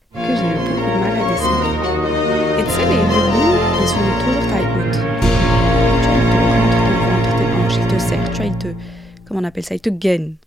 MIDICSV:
0, 0, Header, 1, 14, 480
1, 0, Start_track
1, 0, Key_signature, -5, "minor"
1, 0, Tempo, 421941
1, 175, Time_signature, 6, 3, 24, 8
1, 11716, End_track
2, 0, Start_track
2, 0, Title_t, "Flute"
2, 0, Program_c, 0, 73
2, 171, Note_on_c, 0, 77, 46
2, 620, Note_off_c, 0, 77, 0
2, 657, Note_on_c, 0, 84, 49
2, 725, Note_off_c, 0, 84, 0
2, 883, Note_on_c, 0, 82, 47
2, 1359, Note_off_c, 0, 82, 0
2, 1368, Note_on_c, 0, 85, 53
2, 1594, Note_off_c, 0, 85, 0
2, 1601, Note_on_c, 0, 84, 66
2, 1838, Note_on_c, 0, 82, 60
2, 1855, Note_off_c, 0, 84, 0
2, 2072, Note_on_c, 0, 78, 63
2, 2089, Note_off_c, 0, 82, 0
2, 2302, Note_off_c, 0, 78, 0
2, 2309, Note_on_c, 0, 75, 71
2, 3019, Note_off_c, 0, 75, 0
2, 3031, Note_on_c, 0, 77, 69
2, 3509, Note_on_c, 0, 84, 76
2, 3526, Note_off_c, 0, 77, 0
2, 3752, Note_on_c, 0, 82, 73
2, 3769, Note_off_c, 0, 84, 0
2, 3998, Note_off_c, 0, 82, 0
2, 4003, Note_on_c, 0, 81, 65
2, 4072, Note_off_c, 0, 81, 0
2, 4236, Note_on_c, 0, 84, 65
2, 4469, Note_off_c, 0, 84, 0
2, 4476, Note_on_c, 0, 82, 51
2, 5196, Note_off_c, 0, 82, 0
2, 5932, Note_on_c, 0, 77, 72
2, 9408, Note_off_c, 0, 77, 0
2, 11716, End_track
3, 0, Start_track
3, 0, Title_t, "Violin section"
3, 0, Program_c, 1, 48
3, 183, Note_on_c, 1, 77, 52
3, 626, Note_off_c, 1, 77, 0
3, 646, Note_on_c, 1, 84, 54
3, 887, Note_off_c, 1, 84, 0
3, 899, Note_on_c, 1, 82, 53
3, 1377, Note_off_c, 1, 82, 0
3, 1387, Note_on_c, 1, 85, 66
3, 1602, Note_on_c, 1, 84, 77
3, 1619, Note_off_c, 1, 85, 0
3, 1841, Note_off_c, 1, 84, 0
3, 1850, Note_on_c, 1, 82, 74
3, 1941, Note_off_c, 1, 82, 0
3, 2094, Note_on_c, 1, 78, 69
3, 2185, Note_off_c, 1, 78, 0
3, 2306, Note_on_c, 1, 75, 79
3, 3018, Note_off_c, 1, 75, 0
3, 3037, Note_on_c, 1, 77, 90
3, 3510, Note_off_c, 1, 77, 0
3, 3520, Note_on_c, 1, 84, 80
3, 3757, Note_off_c, 1, 84, 0
3, 3762, Note_on_c, 1, 82, 89
3, 3999, Note_off_c, 1, 82, 0
3, 4004, Note_on_c, 1, 81, 85
3, 4245, Note_off_c, 1, 81, 0
3, 4245, Note_on_c, 1, 84, 75
3, 4485, Note_on_c, 1, 82, 66
3, 4488, Note_off_c, 1, 84, 0
3, 5215, Note_off_c, 1, 82, 0
3, 5924, Note_on_c, 1, 82, 87
3, 9400, Note_off_c, 1, 82, 0
3, 11716, End_track
4, 0, Start_track
4, 0, Title_t, "Oboe"
4, 0, Program_c, 2, 68
4, 173, Note_on_c, 2, 73, 36
4, 850, Note_off_c, 2, 73, 0
4, 871, Note_on_c, 2, 73, 41
4, 1582, Note_on_c, 2, 75, 53
4, 1599, Note_off_c, 2, 73, 0
4, 3747, Note_off_c, 2, 75, 0
4, 3758, Note_on_c, 2, 75, 60
4, 4464, Note_on_c, 2, 73, 47
4, 4481, Note_off_c, 2, 75, 0
4, 5156, Note_off_c, 2, 73, 0
4, 5204, Note_on_c, 2, 70, 52
4, 5436, Note_off_c, 2, 70, 0
4, 5450, Note_on_c, 2, 72, 60
4, 5562, Note_off_c, 2, 72, 0
4, 5691, Note_on_c, 2, 73, 55
4, 5934, Note_off_c, 2, 73, 0
4, 5938, Note_on_c, 2, 73, 73
4, 9415, Note_off_c, 2, 73, 0
4, 11716, End_track
5, 0, Start_track
5, 0, Title_t, "Harp"
5, 0, Program_c, 3, 46
5, 177, Note_on_c, 3, 46, 35
5, 294, Note_on_c, 3, 53, 27
5, 423, Note_on_c, 3, 61, 31
5, 539, Note_on_c, 3, 65, 31
5, 656, Note_on_c, 3, 70, 33
5, 776, Note_on_c, 3, 73, 35
5, 897, Note_on_c, 3, 77, 40
5, 1016, Note_on_c, 3, 82, 38
5, 1115, Note_off_c, 3, 77, 0
5, 1129, Note_on_c, 3, 77, 40
5, 1244, Note_off_c, 3, 73, 0
5, 1258, Note_on_c, 3, 73, 40
5, 1352, Note_off_c, 3, 70, 0
5, 1366, Note_on_c, 3, 70, 39
5, 1483, Note_off_c, 3, 65, 0
5, 1622, Note_on_c, 3, 51, 46
5, 1629, Note_off_c, 3, 77, 0
5, 1632, Note_off_c, 3, 53, 0
5, 1633, Note_off_c, 3, 73, 0
5, 1634, Note_off_c, 3, 46, 0
5, 1636, Note_off_c, 3, 61, 0
5, 1730, Note_on_c, 3, 58, 41
5, 1861, Note_on_c, 3, 63, 42
5, 1981, Note_on_c, 3, 54, 45
5, 2089, Note_off_c, 3, 70, 0
5, 2102, Note_on_c, 3, 70, 48
5, 2215, Note_on_c, 3, 75, 53
5, 2332, Note_on_c, 3, 78, 56
5, 2442, Note_off_c, 3, 82, 0
5, 2456, Note_on_c, 3, 82, 56
5, 2548, Note_off_c, 3, 78, 0
5, 2562, Note_on_c, 3, 78, 57
5, 2669, Note_off_c, 3, 75, 0
5, 2682, Note_on_c, 3, 75, 54
5, 2793, Note_off_c, 3, 70, 0
5, 2807, Note_on_c, 3, 70, 54
5, 2931, Note_on_c, 3, 66, 49
5, 3042, Note_on_c, 3, 53, 60
5, 3060, Note_off_c, 3, 78, 0
5, 3061, Note_off_c, 3, 58, 0
5, 3061, Note_off_c, 3, 75, 0
5, 3064, Note_off_c, 3, 70, 0
5, 3066, Note_off_c, 3, 51, 0
5, 3066, Note_off_c, 3, 66, 0
5, 3067, Note_off_c, 3, 54, 0
5, 3067, Note_off_c, 3, 63, 0
5, 3067, Note_off_c, 3, 82, 0
5, 3163, Note_on_c, 3, 60, 47
5, 3280, Note_on_c, 3, 65, 50
5, 3402, Note_on_c, 3, 69, 51
5, 3533, Note_on_c, 3, 72, 53
5, 3645, Note_on_c, 3, 77, 55
5, 3764, Note_on_c, 3, 81, 58
5, 3883, Note_on_c, 3, 84, 53
5, 3994, Note_off_c, 3, 81, 0
5, 4008, Note_on_c, 3, 81, 53
5, 4113, Note_off_c, 3, 77, 0
5, 4127, Note_on_c, 3, 77, 47
5, 4239, Note_off_c, 3, 72, 0
5, 4253, Note_on_c, 3, 72, 45
5, 4358, Note_off_c, 3, 69, 0
5, 4372, Note_on_c, 3, 69, 41
5, 4484, Note_on_c, 3, 46, 45
5, 4507, Note_off_c, 3, 84, 0
5, 4508, Note_off_c, 3, 60, 0
5, 4510, Note_off_c, 3, 69, 0
5, 4510, Note_off_c, 3, 81, 0
5, 4511, Note_off_c, 3, 72, 0
5, 4598, Note_off_c, 3, 53, 0
5, 4611, Note_on_c, 3, 53, 34
5, 4739, Note_on_c, 3, 61, 38
5, 4848, Note_off_c, 3, 65, 0
5, 4862, Note_on_c, 3, 65, 40
5, 4969, Note_on_c, 3, 70, 38
5, 5094, Note_on_c, 3, 73, 41
5, 5192, Note_off_c, 3, 77, 0
5, 5205, Note_on_c, 3, 77, 45
5, 5334, Note_on_c, 3, 82, 41
5, 5441, Note_off_c, 3, 77, 0
5, 5455, Note_on_c, 3, 77, 41
5, 5563, Note_off_c, 3, 73, 0
5, 5577, Note_on_c, 3, 73, 40
5, 5688, Note_off_c, 3, 70, 0
5, 5702, Note_on_c, 3, 70, 40
5, 5820, Note_off_c, 3, 65, 0
5, 5834, Note_on_c, 3, 65, 42
5, 5937, Note_off_c, 3, 46, 0
5, 5950, Note_on_c, 3, 46, 57
5, 6034, Note_on_c, 3, 58, 51
5, 6098, Note_off_c, 3, 61, 0
5, 6112, Note_on_c, 3, 61, 55
5, 6179, Note_off_c, 3, 65, 0
5, 6192, Note_on_c, 3, 65, 57
5, 6258, Note_off_c, 3, 70, 0
5, 6272, Note_on_c, 3, 70, 55
5, 6337, Note_off_c, 3, 77, 0
5, 6351, Note_on_c, 3, 77, 53
5, 8835, Note_off_c, 3, 73, 0
5, 8835, Note_off_c, 3, 82, 0
5, 8838, Note_off_c, 3, 53, 0
5, 9588, Note_off_c, 3, 61, 0
5, 9669, Note_off_c, 3, 65, 0
5, 9692, Note_off_c, 3, 58, 0
5, 9748, Note_off_c, 3, 70, 0
5, 9827, Note_off_c, 3, 77, 0
5, 10387, Note_off_c, 3, 46, 0
5, 11716, End_track
6, 0, Start_track
6, 0, Title_t, "Violin section"
6, 0, Program_c, 4, 48
6, 161, Note_on_c, 4, 65, 44
6, 614, Note_off_c, 4, 65, 0
6, 651, Note_on_c, 4, 72, 52
6, 881, Note_on_c, 4, 70, 45
6, 894, Note_off_c, 4, 72, 0
6, 1358, Note_off_c, 4, 70, 0
6, 1368, Note_on_c, 4, 73, 54
6, 1584, Note_on_c, 4, 72, 69
6, 1610, Note_off_c, 4, 73, 0
6, 1829, Note_on_c, 4, 70, 62
6, 1832, Note_off_c, 4, 72, 0
6, 2072, Note_on_c, 4, 66, 64
6, 2079, Note_off_c, 4, 70, 0
6, 2319, Note_off_c, 4, 66, 0
6, 2319, Note_on_c, 4, 63, 71
6, 3024, Note_off_c, 4, 63, 0
6, 3035, Note_on_c, 4, 65, 75
6, 3508, Note_off_c, 4, 65, 0
6, 3520, Note_on_c, 4, 72, 75
6, 3611, Note_off_c, 4, 72, 0
6, 3768, Note_on_c, 4, 70, 76
6, 4002, Note_off_c, 4, 70, 0
6, 4018, Note_on_c, 4, 69, 65
6, 4248, Note_off_c, 4, 69, 0
6, 4256, Note_on_c, 4, 72, 59
6, 4347, Note_off_c, 4, 72, 0
6, 4488, Note_on_c, 4, 70, 59
6, 5202, Note_off_c, 4, 70, 0
6, 5953, Note_on_c, 4, 70, 72
6, 9429, Note_off_c, 4, 70, 0
6, 11716, End_track
7, 0, Start_track
7, 0, Title_t, "Clarinet"
7, 0, Program_c, 5, 71
7, 172, Note_on_c, 5, 65, 42
7, 2281, Note_off_c, 5, 65, 0
7, 2319, Note_on_c, 5, 65, 62
7, 2428, Note_off_c, 5, 65, 0
7, 2557, Note_on_c, 5, 63, 60
7, 2793, Note_on_c, 5, 66, 65
7, 2810, Note_off_c, 5, 63, 0
7, 3038, Note_off_c, 5, 66, 0
7, 3046, Note_on_c, 5, 65, 62
7, 3750, Note_off_c, 5, 65, 0
7, 3764, Note_on_c, 5, 65, 61
7, 4474, Note_off_c, 5, 65, 0
7, 4490, Note_on_c, 5, 65, 50
7, 5680, Note_off_c, 5, 65, 0
7, 5930, Note_on_c, 5, 65, 77
7, 9406, Note_off_c, 5, 65, 0
7, 11716, End_track
8, 0, Start_track
8, 0, Title_t, "Viola section"
8, 0, Program_c, 6, 48
8, 166, Note_on_c, 6, 58, 35
8, 167, Note_on_c, 6, 65, 33
8, 394, Note_off_c, 6, 58, 0
8, 394, Note_off_c, 6, 65, 0
8, 406, Note_on_c, 6, 61, 32
8, 406, Note_on_c, 6, 70, 31
8, 645, Note_on_c, 6, 65, 35
8, 649, Note_on_c, 6, 58, 35
8, 651, Note_off_c, 6, 61, 0
8, 651, Note_off_c, 6, 70, 0
8, 891, Note_off_c, 6, 65, 0
8, 893, Note_off_c, 6, 58, 0
8, 894, Note_on_c, 6, 61, 39
8, 896, Note_on_c, 6, 70, 40
8, 1127, Note_on_c, 6, 65, 38
8, 1128, Note_on_c, 6, 58, 37
8, 1135, Note_off_c, 6, 61, 0
8, 1136, Note_off_c, 6, 70, 0
8, 1354, Note_off_c, 6, 58, 0
8, 1354, Note_off_c, 6, 65, 0
8, 1363, Note_on_c, 6, 70, 38
8, 1366, Note_on_c, 6, 61, 41
8, 1607, Note_off_c, 6, 70, 0
8, 1609, Note_off_c, 6, 61, 0
8, 1609, Note_on_c, 6, 66, 46
8, 1611, Note_on_c, 6, 54, 46
8, 1832, Note_off_c, 6, 66, 0
8, 1833, Note_off_c, 6, 54, 0
8, 1845, Note_on_c, 6, 63, 43
8, 1847, Note_on_c, 6, 58, 46
8, 2074, Note_on_c, 6, 66, 50
8, 2079, Note_on_c, 6, 54, 53
8, 2087, Note_off_c, 6, 63, 0
8, 2088, Note_off_c, 6, 58, 0
8, 2320, Note_off_c, 6, 66, 0
8, 2322, Note_off_c, 6, 54, 0
8, 2322, Note_on_c, 6, 58, 58
8, 2323, Note_on_c, 6, 63, 55
8, 2561, Note_on_c, 6, 54, 56
8, 2563, Note_off_c, 6, 58, 0
8, 2563, Note_off_c, 6, 63, 0
8, 2566, Note_on_c, 6, 66, 55
8, 2785, Note_off_c, 6, 54, 0
8, 2788, Note_off_c, 6, 66, 0
8, 2795, Note_on_c, 6, 63, 55
8, 2800, Note_on_c, 6, 58, 58
8, 3032, Note_on_c, 6, 60, 60
8, 3032, Note_on_c, 6, 65, 60
8, 3039, Note_off_c, 6, 63, 0
8, 3041, Note_off_c, 6, 58, 0
8, 3260, Note_off_c, 6, 60, 0
8, 3260, Note_off_c, 6, 65, 0
8, 3271, Note_on_c, 6, 57, 54
8, 3271, Note_on_c, 6, 69, 54
8, 3509, Note_on_c, 6, 60, 54
8, 3512, Note_on_c, 6, 65, 52
8, 3516, Note_off_c, 6, 69, 0
8, 3517, Note_off_c, 6, 57, 0
8, 3756, Note_off_c, 6, 60, 0
8, 3758, Note_off_c, 6, 65, 0
8, 3760, Note_on_c, 6, 69, 58
8, 3761, Note_on_c, 6, 57, 59
8, 4003, Note_off_c, 6, 57, 0
8, 4003, Note_off_c, 6, 69, 0
8, 4004, Note_on_c, 6, 60, 49
8, 4004, Note_on_c, 6, 65, 47
8, 4229, Note_off_c, 6, 60, 0
8, 4229, Note_off_c, 6, 65, 0
8, 4234, Note_on_c, 6, 69, 45
8, 4238, Note_on_c, 6, 57, 48
8, 4464, Note_on_c, 6, 58, 44
8, 4469, Note_on_c, 6, 65, 48
8, 4482, Note_off_c, 6, 69, 0
8, 4484, Note_off_c, 6, 57, 0
8, 4701, Note_off_c, 6, 58, 0
8, 4704, Note_off_c, 6, 65, 0
8, 4707, Note_on_c, 6, 61, 38
8, 4711, Note_on_c, 6, 70, 42
8, 4952, Note_on_c, 6, 58, 42
8, 4959, Note_on_c, 6, 65, 42
8, 4962, Note_off_c, 6, 61, 0
8, 4963, Note_off_c, 6, 70, 0
8, 5194, Note_on_c, 6, 70, 46
8, 5197, Note_on_c, 6, 61, 46
8, 5206, Note_off_c, 6, 58, 0
8, 5209, Note_off_c, 6, 65, 0
8, 5429, Note_on_c, 6, 58, 41
8, 5431, Note_on_c, 6, 65, 41
8, 5448, Note_off_c, 6, 70, 0
8, 5450, Note_off_c, 6, 61, 0
8, 5669, Note_off_c, 6, 58, 0
8, 5671, Note_off_c, 6, 65, 0
8, 5689, Note_on_c, 6, 70, 45
8, 5691, Note_on_c, 6, 61, 45
8, 5914, Note_off_c, 6, 61, 0
8, 5926, Note_on_c, 6, 65, 68
8, 5928, Note_on_c, 6, 61, 68
8, 5937, Note_off_c, 6, 70, 0
8, 9403, Note_off_c, 6, 65, 0
8, 9405, Note_off_c, 6, 61, 0
8, 11716, End_track
9, 0, Start_track
9, 0, Title_t, "French horn section"
9, 0, Program_c, 7, 60
9, 175, Note_on_c, 7, 53, 43
9, 622, Note_off_c, 7, 53, 0
9, 659, Note_on_c, 7, 60, 51
9, 887, Note_on_c, 7, 58, 45
9, 898, Note_off_c, 7, 60, 0
9, 1367, Note_on_c, 7, 61, 54
9, 1371, Note_off_c, 7, 58, 0
9, 1476, Note_off_c, 7, 61, 0
9, 1606, Note_on_c, 7, 60, 66
9, 1837, Note_on_c, 7, 58, 58
9, 1843, Note_off_c, 7, 60, 0
9, 1948, Note_off_c, 7, 58, 0
9, 2076, Note_on_c, 7, 54, 62
9, 2186, Note_off_c, 7, 54, 0
9, 2324, Note_on_c, 7, 51, 69
9, 3027, Note_off_c, 7, 51, 0
9, 3046, Note_on_c, 7, 53, 75
9, 3516, Note_on_c, 7, 60, 81
9, 3524, Note_off_c, 7, 53, 0
9, 3751, Note_on_c, 7, 58, 80
9, 3755, Note_off_c, 7, 60, 0
9, 3998, Note_off_c, 7, 58, 0
9, 4002, Note_on_c, 7, 57, 67
9, 4235, Note_on_c, 7, 60, 60
9, 4245, Note_off_c, 7, 57, 0
9, 4346, Note_off_c, 7, 60, 0
9, 4484, Note_on_c, 7, 58, 56
9, 5200, Note_off_c, 7, 58, 0
9, 5954, Note_on_c, 7, 58, 79
9, 9430, Note_off_c, 7, 58, 0
9, 11716, End_track
10, 0, Start_track
10, 0, Title_t, "Cello section"
10, 0, Program_c, 8, 48
10, 169, Note_on_c, 8, 46, 42
10, 1565, Note_off_c, 8, 46, 0
10, 1607, Note_on_c, 8, 39, 52
10, 3011, Note_off_c, 8, 39, 0
10, 3041, Note_on_c, 8, 41, 69
10, 4458, Note_off_c, 8, 41, 0
10, 4482, Note_on_c, 8, 46, 54
10, 5712, Note_off_c, 8, 46, 0
10, 5940, Note_on_c, 8, 46, 74
10, 9416, Note_off_c, 8, 46, 0
10, 11716, End_track
11, 0, Start_track
11, 0, Title_t, "Timpani"
11, 0, Program_c, 10, 47
11, 167, Note_on_c, 10, 46, 51
11, 847, Note_off_c, 10, 46, 0
11, 3038, Note_on_c, 10, 41, 72
11, 3715, Note_off_c, 10, 41, 0
11, 4568, Note_on_c, 10, 46, 31
11, 4646, Note_off_c, 10, 46, 0
11, 4659, Note_on_c, 10, 46, 34
11, 4728, Note_off_c, 10, 46, 0
11, 4829, Note_on_c, 10, 46, 39
11, 4902, Note_off_c, 10, 46, 0
11, 4916, Note_on_c, 10, 46, 42
11, 4991, Note_off_c, 10, 46, 0
11, 5005, Note_on_c, 10, 46, 45
11, 5073, Note_off_c, 10, 46, 0
11, 5087, Note_on_c, 10, 46, 53
11, 5160, Note_off_c, 10, 46, 0
11, 5174, Note_on_c, 10, 46, 55
11, 5257, Note_off_c, 10, 46, 0
11, 5269, Note_on_c, 10, 46, 59
11, 5342, Note_off_c, 10, 46, 0
11, 5356, Note_on_c, 10, 46, 63
11, 5429, Note_off_c, 10, 46, 0
11, 5442, Note_on_c, 10, 46, 67
11, 5510, Note_off_c, 10, 46, 0
11, 5524, Note_on_c, 10, 46, 78
11, 5598, Note_off_c, 10, 46, 0
11, 5612, Note_on_c, 10, 46, 83
11, 5693, Note_off_c, 10, 46, 0
11, 5707, Note_on_c, 10, 46, 90
11, 5777, Note_off_c, 10, 46, 0
11, 5790, Note_on_c, 10, 46, 92
11, 5869, Note_off_c, 10, 46, 0
11, 5940, Note_on_c, 10, 46, 76
11, 6025, Note_off_c, 10, 46, 0
11, 6099, Note_on_c, 10, 46, 76
11, 6183, Note_off_c, 10, 46, 0
11, 6183, Note_on_c, 10, 46, 69
11, 6269, Note_off_c, 10, 46, 0
11, 6272, Note_on_c, 10, 46, 74
11, 6357, Note_off_c, 10, 46, 0
11, 6357, Note_on_c, 10, 46, 68
11, 6440, Note_off_c, 10, 46, 0
11, 6440, Note_on_c, 10, 46, 76
11, 6519, Note_off_c, 10, 46, 0
11, 6519, Note_on_c, 10, 46, 73
11, 6605, Note_off_c, 10, 46, 0
11, 6607, Note_on_c, 10, 46, 74
11, 6692, Note_off_c, 10, 46, 0
11, 6692, Note_on_c, 10, 46, 74
11, 6776, Note_off_c, 10, 46, 0
11, 6776, Note_on_c, 10, 46, 79
11, 6862, Note_off_c, 10, 46, 0
11, 6866, Note_on_c, 10, 46, 67
11, 6951, Note_off_c, 10, 46, 0
11, 6951, Note_on_c, 10, 46, 84
11, 7034, Note_off_c, 10, 46, 0
11, 7034, Note_on_c, 10, 46, 79
11, 7120, Note_off_c, 10, 46, 0
11, 7121, Note_on_c, 10, 46, 80
11, 7204, Note_off_c, 10, 46, 0
11, 7204, Note_on_c, 10, 46, 67
11, 7289, Note_off_c, 10, 46, 0
11, 7289, Note_on_c, 10, 46, 78
11, 7368, Note_off_c, 10, 46, 0
11, 7368, Note_on_c, 10, 46, 66
11, 7449, Note_off_c, 10, 46, 0
11, 7449, Note_on_c, 10, 46, 79
11, 7535, Note_off_c, 10, 46, 0
11, 7539, Note_on_c, 10, 46, 75
11, 7620, Note_off_c, 10, 46, 0
11, 7620, Note_on_c, 10, 46, 74
11, 7706, Note_off_c, 10, 46, 0
11, 7707, Note_on_c, 10, 46, 73
11, 7790, Note_off_c, 10, 46, 0
11, 7790, Note_on_c, 10, 46, 77
11, 7876, Note_off_c, 10, 46, 0
11, 7881, Note_on_c, 10, 46, 69
11, 7963, Note_off_c, 10, 46, 0
11, 7963, Note_on_c, 10, 46, 82
11, 8049, Note_off_c, 10, 46, 0
11, 8049, Note_on_c, 10, 46, 71
11, 8133, Note_off_c, 10, 46, 0
11, 8133, Note_on_c, 10, 46, 81
11, 8215, Note_off_c, 10, 46, 0
11, 8215, Note_on_c, 10, 46, 64
11, 8295, Note_off_c, 10, 46, 0
11, 8295, Note_on_c, 10, 46, 74
11, 8381, Note_off_c, 10, 46, 0
11, 8384, Note_on_c, 10, 46, 70
11, 8469, Note_off_c, 10, 46, 0
11, 8469, Note_on_c, 10, 46, 72
11, 8555, Note_off_c, 10, 46, 0
11, 8555, Note_on_c, 10, 46, 73
11, 8641, Note_off_c, 10, 46, 0
11, 8647, Note_on_c, 10, 46, 69
11, 8729, Note_off_c, 10, 46, 0
11, 8729, Note_on_c, 10, 46, 70
11, 8815, Note_off_c, 10, 46, 0
11, 8816, Note_on_c, 10, 46, 78
11, 8902, Note_off_c, 10, 46, 0
11, 8907, Note_on_c, 10, 46, 73
11, 8993, Note_off_c, 10, 46, 0
11, 8993, Note_on_c, 10, 46, 78
11, 9078, Note_off_c, 10, 46, 0
11, 9078, Note_on_c, 10, 46, 66
11, 9164, Note_off_c, 10, 46, 0
11, 9168, Note_on_c, 10, 46, 74
11, 9253, Note_off_c, 10, 46, 0
11, 9253, Note_on_c, 10, 46, 73
11, 9338, Note_off_c, 10, 46, 0
11, 9338, Note_on_c, 10, 46, 81
11, 9424, Note_off_c, 10, 46, 0
11, 11716, End_track
12, 0, Start_track
12, 0, Title_t, "Double bass section"
12, 0, Program_c, 11, 48
12, 177, Note_on_c, 11, 34, 39
12, 1569, Note_off_c, 11, 34, 0
12, 1613, Note_on_c, 11, 39, 53
12, 3014, Note_off_c, 11, 39, 0
12, 3030, Note_on_c, 11, 29, 69
12, 4453, Note_off_c, 11, 29, 0
12, 4481, Note_on_c, 11, 34, 55
12, 5712, Note_off_c, 11, 34, 0
12, 5938, Note_on_c, 11, 34, 72
12, 9414, Note_off_c, 11, 34, 0
12, 11716, End_track
13, 0, Start_track
13, 0, Title_t, "Tuba"
13, 0, Program_c, 12, 58
13, 174, Note_on_c, 12, 34, 40
13, 1567, Note_off_c, 12, 34, 0
13, 1607, Note_on_c, 12, 39, 52
13, 3011, Note_off_c, 12, 39, 0
13, 3036, Note_on_c, 12, 29, 67
13, 4477, Note_on_c, 12, 34, 54
13, 4494, Note_off_c, 12, 29, 0
13, 5709, Note_off_c, 12, 34, 0
13, 5941, Note_on_c, 12, 34, 74
13, 9417, Note_off_c, 12, 34, 0
13, 11716, End_track
14, 0, Start_track
14, 0, Title_t, "Drums"
14, 5937, Note_on_c, 9, 35, 78
14, 5937, Note_on_c, 9, 49, 71
14, 6050, Note_off_c, 9, 35, 0
14, 6050, Note_off_c, 9, 49, 0
14, 11716, End_track
0, 0, End_of_file